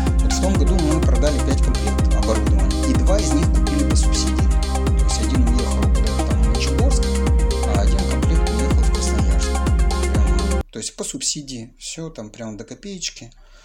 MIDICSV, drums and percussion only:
0, 0, Header, 1, 2, 480
1, 0, Start_track
1, 0, Key_signature, -3, "minor"
1, 0, Tempo, 480000
1, 546, Time_signature, 4, 2, 24, 8
1, 10612, End_track
2, 0, Start_track
2, 0, Title_t, "Drums"
2, 67, Note_on_c, 9, 36, 110
2, 67, Note_on_c, 9, 82, 58
2, 167, Note_off_c, 9, 36, 0
2, 167, Note_off_c, 9, 82, 0
2, 190, Note_on_c, 9, 82, 56
2, 290, Note_off_c, 9, 82, 0
2, 307, Note_on_c, 9, 46, 89
2, 307, Note_on_c, 9, 77, 59
2, 407, Note_off_c, 9, 46, 0
2, 407, Note_off_c, 9, 77, 0
2, 430, Note_on_c, 9, 82, 59
2, 530, Note_off_c, 9, 82, 0
2, 547, Note_on_c, 9, 36, 125
2, 547, Note_on_c, 9, 82, 58
2, 647, Note_off_c, 9, 36, 0
2, 647, Note_off_c, 9, 82, 0
2, 670, Note_on_c, 9, 82, 58
2, 770, Note_off_c, 9, 82, 0
2, 787, Note_on_c, 9, 46, 104
2, 787, Note_on_c, 9, 77, 55
2, 887, Note_off_c, 9, 46, 0
2, 887, Note_off_c, 9, 77, 0
2, 910, Note_on_c, 9, 82, 61
2, 1010, Note_off_c, 9, 82, 0
2, 1027, Note_on_c, 9, 36, 122
2, 1027, Note_on_c, 9, 82, 57
2, 1127, Note_off_c, 9, 36, 0
2, 1127, Note_off_c, 9, 82, 0
2, 1150, Note_on_c, 9, 77, 54
2, 1150, Note_on_c, 9, 82, 57
2, 1250, Note_off_c, 9, 77, 0
2, 1250, Note_off_c, 9, 82, 0
2, 1267, Note_on_c, 9, 46, 91
2, 1367, Note_off_c, 9, 46, 0
2, 1390, Note_on_c, 9, 82, 64
2, 1490, Note_off_c, 9, 82, 0
2, 1506, Note_on_c, 9, 77, 54
2, 1506, Note_on_c, 9, 82, 59
2, 1507, Note_on_c, 9, 36, 125
2, 1606, Note_off_c, 9, 77, 0
2, 1606, Note_off_c, 9, 82, 0
2, 1607, Note_off_c, 9, 36, 0
2, 1630, Note_on_c, 9, 82, 61
2, 1730, Note_off_c, 9, 82, 0
2, 1746, Note_on_c, 9, 46, 105
2, 1846, Note_off_c, 9, 46, 0
2, 1870, Note_on_c, 9, 77, 56
2, 1870, Note_on_c, 9, 82, 59
2, 1970, Note_off_c, 9, 77, 0
2, 1970, Note_off_c, 9, 82, 0
2, 1986, Note_on_c, 9, 36, 118
2, 1986, Note_on_c, 9, 82, 58
2, 2086, Note_off_c, 9, 36, 0
2, 2086, Note_off_c, 9, 82, 0
2, 2110, Note_on_c, 9, 82, 56
2, 2210, Note_off_c, 9, 82, 0
2, 2226, Note_on_c, 9, 46, 93
2, 2226, Note_on_c, 9, 77, 57
2, 2327, Note_off_c, 9, 46, 0
2, 2327, Note_off_c, 9, 77, 0
2, 2350, Note_on_c, 9, 82, 60
2, 2450, Note_off_c, 9, 82, 0
2, 2466, Note_on_c, 9, 36, 126
2, 2466, Note_on_c, 9, 82, 56
2, 2566, Note_off_c, 9, 36, 0
2, 2566, Note_off_c, 9, 82, 0
2, 2590, Note_on_c, 9, 77, 52
2, 2590, Note_on_c, 9, 82, 58
2, 2690, Note_off_c, 9, 77, 0
2, 2690, Note_off_c, 9, 82, 0
2, 2706, Note_on_c, 9, 46, 109
2, 2806, Note_off_c, 9, 46, 0
2, 2830, Note_on_c, 9, 82, 64
2, 2930, Note_off_c, 9, 82, 0
2, 2946, Note_on_c, 9, 36, 123
2, 2946, Note_on_c, 9, 77, 55
2, 2946, Note_on_c, 9, 82, 56
2, 3046, Note_off_c, 9, 36, 0
2, 3046, Note_off_c, 9, 77, 0
2, 3046, Note_off_c, 9, 82, 0
2, 3070, Note_on_c, 9, 82, 59
2, 3170, Note_off_c, 9, 82, 0
2, 3186, Note_on_c, 9, 46, 98
2, 3286, Note_off_c, 9, 46, 0
2, 3310, Note_on_c, 9, 77, 56
2, 3310, Note_on_c, 9, 82, 61
2, 3410, Note_off_c, 9, 77, 0
2, 3410, Note_off_c, 9, 82, 0
2, 3426, Note_on_c, 9, 36, 120
2, 3426, Note_on_c, 9, 82, 61
2, 3526, Note_off_c, 9, 36, 0
2, 3526, Note_off_c, 9, 82, 0
2, 3550, Note_on_c, 9, 82, 59
2, 3650, Note_off_c, 9, 82, 0
2, 3667, Note_on_c, 9, 46, 111
2, 3667, Note_on_c, 9, 77, 53
2, 3767, Note_off_c, 9, 46, 0
2, 3767, Note_off_c, 9, 77, 0
2, 3789, Note_on_c, 9, 82, 64
2, 3889, Note_off_c, 9, 82, 0
2, 3906, Note_on_c, 9, 36, 127
2, 3906, Note_on_c, 9, 82, 60
2, 4006, Note_off_c, 9, 36, 0
2, 4006, Note_off_c, 9, 82, 0
2, 4030, Note_on_c, 9, 77, 54
2, 4030, Note_on_c, 9, 82, 62
2, 4129, Note_off_c, 9, 77, 0
2, 4129, Note_off_c, 9, 82, 0
2, 4146, Note_on_c, 9, 46, 101
2, 4246, Note_off_c, 9, 46, 0
2, 4270, Note_on_c, 9, 82, 60
2, 4370, Note_off_c, 9, 82, 0
2, 4386, Note_on_c, 9, 36, 124
2, 4386, Note_on_c, 9, 77, 49
2, 4386, Note_on_c, 9, 82, 58
2, 4486, Note_off_c, 9, 36, 0
2, 4486, Note_off_c, 9, 77, 0
2, 4486, Note_off_c, 9, 82, 0
2, 4510, Note_on_c, 9, 82, 59
2, 4610, Note_off_c, 9, 82, 0
2, 4626, Note_on_c, 9, 46, 111
2, 4726, Note_off_c, 9, 46, 0
2, 4750, Note_on_c, 9, 77, 56
2, 4750, Note_on_c, 9, 82, 63
2, 4850, Note_off_c, 9, 77, 0
2, 4850, Note_off_c, 9, 82, 0
2, 4866, Note_on_c, 9, 36, 124
2, 4867, Note_on_c, 9, 82, 58
2, 4966, Note_off_c, 9, 36, 0
2, 4967, Note_off_c, 9, 82, 0
2, 4989, Note_on_c, 9, 82, 57
2, 5089, Note_off_c, 9, 82, 0
2, 5107, Note_on_c, 9, 46, 91
2, 5107, Note_on_c, 9, 77, 51
2, 5207, Note_off_c, 9, 46, 0
2, 5207, Note_off_c, 9, 77, 0
2, 5230, Note_on_c, 9, 82, 59
2, 5330, Note_off_c, 9, 82, 0
2, 5346, Note_on_c, 9, 36, 127
2, 5347, Note_on_c, 9, 82, 61
2, 5446, Note_off_c, 9, 36, 0
2, 5447, Note_off_c, 9, 82, 0
2, 5470, Note_on_c, 9, 77, 53
2, 5470, Note_on_c, 9, 82, 59
2, 5570, Note_off_c, 9, 77, 0
2, 5570, Note_off_c, 9, 82, 0
2, 5587, Note_on_c, 9, 46, 106
2, 5687, Note_off_c, 9, 46, 0
2, 5710, Note_on_c, 9, 82, 60
2, 5810, Note_off_c, 9, 82, 0
2, 5826, Note_on_c, 9, 36, 122
2, 5827, Note_on_c, 9, 77, 53
2, 5827, Note_on_c, 9, 82, 60
2, 5926, Note_off_c, 9, 36, 0
2, 5927, Note_off_c, 9, 77, 0
2, 5927, Note_off_c, 9, 82, 0
2, 5950, Note_on_c, 9, 82, 56
2, 6050, Note_off_c, 9, 82, 0
2, 6066, Note_on_c, 9, 46, 102
2, 6166, Note_off_c, 9, 46, 0
2, 6190, Note_on_c, 9, 77, 55
2, 6190, Note_on_c, 9, 82, 61
2, 6290, Note_off_c, 9, 77, 0
2, 6290, Note_off_c, 9, 82, 0
2, 6306, Note_on_c, 9, 36, 127
2, 6307, Note_on_c, 9, 82, 55
2, 6406, Note_off_c, 9, 36, 0
2, 6407, Note_off_c, 9, 82, 0
2, 6430, Note_on_c, 9, 82, 54
2, 6530, Note_off_c, 9, 82, 0
2, 6547, Note_on_c, 9, 46, 107
2, 6547, Note_on_c, 9, 77, 51
2, 6647, Note_off_c, 9, 46, 0
2, 6647, Note_off_c, 9, 77, 0
2, 6670, Note_on_c, 9, 82, 58
2, 6770, Note_off_c, 9, 82, 0
2, 6786, Note_on_c, 9, 36, 122
2, 6787, Note_on_c, 9, 82, 54
2, 6886, Note_off_c, 9, 36, 0
2, 6887, Note_off_c, 9, 82, 0
2, 6910, Note_on_c, 9, 77, 53
2, 6910, Note_on_c, 9, 82, 55
2, 7010, Note_off_c, 9, 77, 0
2, 7010, Note_off_c, 9, 82, 0
2, 7027, Note_on_c, 9, 46, 95
2, 7127, Note_off_c, 9, 46, 0
2, 7150, Note_on_c, 9, 82, 58
2, 7250, Note_off_c, 9, 82, 0
2, 7266, Note_on_c, 9, 36, 122
2, 7267, Note_on_c, 9, 77, 49
2, 7267, Note_on_c, 9, 82, 60
2, 7366, Note_off_c, 9, 36, 0
2, 7367, Note_off_c, 9, 77, 0
2, 7367, Note_off_c, 9, 82, 0
2, 7390, Note_on_c, 9, 82, 58
2, 7490, Note_off_c, 9, 82, 0
2, 7507, Note_on_c, 9, 46, 112
2, 7607, Note_off_c, 9, 46, 0
2, 7630, Note_on_c, 9, 77, 54
2, 7630, Note_on_c, 9, 82, 57
2, 7730, Note_off_c, 9, 77, 0
2, 7730, Note_off_c, 9, 82, 0
2, 7746, Note_on_c, 9, 36, 127
2, 7747, Note_on_c, 9, 82, 54
2, 7846, Note_off_c, 9, 36, 0
2, 7847, Note_off_c, 9, 82, 0
2, 7870, Note_on_c, 9, 82, 57
2, 7970, Note_off_c, 9, 82, 0
2, 7986, Note_on_c, 9, 46, 96
2, 7986, Note_on_c, 9, 77, 50
2, 8086, Note_off_c, 9, 46, 0
2, 8086, Note_off_c, 9, 77, 0
2, 8110, Note_on_c, 9, 82, 60
2, 8210, Note_off_c, 9, 82, 0
2, 8226, Note_on_c, 9, 36, 119
2, 8227, Note_on_c, 9, 82, 55
2, 8326, Note_off_c, 9, 36, 0
2, 8327, Note_off_c, 9, 82, 0
2, 8350, Note_on_c, 9, 82, 53
2, 8450, Note_off_c, 9, 82, 0
2, 8467, Note_on_c, 9, 46, 106
2, 8467, Note_on_c, 9, 77, 52
2, 8567, Note_off_c, 9, 46, 0
2, 8567, Note_off_c, 9, 77, 0
2, 8590, Note_on_c, 9, 82, 56
2, 8690, Note_off_c, 9, 82, 0
2, 8706, Note_on_c, 9, 36, 124
2, 8707, Note_on_c, 9, 82, 54
2, 8806, Note_off_c, 9, 36, 0
2, 8807, Note_off_c, 9, 82, 0
2, 8830, Note_on_c, 9, 77, 50
2, 8830, Note_on_c, 9, 82, 52
2, 8930, Note_off_c, 9, 77, 0
2, 8930, Note_off_c, 9, 82, 0
2, 8946, Note_on_c, 9, 46, 93
2, 9046, Note_off_c, 9, 46, 0
2, 9070, Note_on_c, 9, 82, 56
2, 9170, Note_off_c, 9, 82, 0
2, 9186, Note_on_c, 9, 36, 120
2, 9186, Note_on_c, 9, 77, 52
2, 9186, Note_on_c, 9, 82, 55
2, 9286, Note_off_c, 9, 36, 0
2, 9286, Note_off_c, 9, 77, 0
2, 9286, Note_off_c, 9, 82, 0
2, 9310, Note_on_c, 9, 82, 55
2, 9410, Note_off_c, 9, 82, 0
2, 9426, Note_on_c, 9, 46, 105
2, 9526, Note_off_c, 9, 46, 0
2, 9550, Note_on_c, 9, 77, 52
2, 9550, Note_on_c, 9, 82, 56
2, 9650, Note_off_c, 9, 77, 0
2, 9650, Note_off_c, 9, 82, 0
2, 9666, Note_on_c, 9, 36, 120
2, 9666, Note_on_c, 9, 82, 54
2, 9766, Note_off_c, 9, 36, 0
2, 9766, Note_off_c, 9, 82, 0
2, 9790, Note_on_c, 9, 82, 54
2, 9890, Note_off_c, 9, 82, 0
2, 9906, Note_on_c, 9, 46, 94
2, 9906, Note_on_c, 9, 77, 52
2, 10006, Note_off_c, 9, 46, 0
2, 10006, Note_off_c, 9, 77, 0
2, 10029, Note_on_c, 9, 82, 58
2, 10129, Note_off_c, 9, 82, 0
2, 10146, Note_on_c, 9, 36, 116
2, 10146, Note_on_c, 9, 82, 54
2, 10246, Note_off_c, 9, 36, 0
2, 10246, Note_off_c, 9, 82, 0
2, 10270, Note_on_c, 9, 77, 52
2, 10270, Note_on_c, 9, 82, 53
2, 10370, Note_off_c, 9, 77, 0
2, 10370, Note_off_c, 9, 82, 0
2, 10387, Note_on_c, 9, 46, 103
2, 10487, Note_off_c, 9, 46, 0
2, 10510, Note_on_c, 9, 82, 57
2, 10610, Note_off_c, 9, 82, 0
2, 10612, End_track
0, 0, End_of_file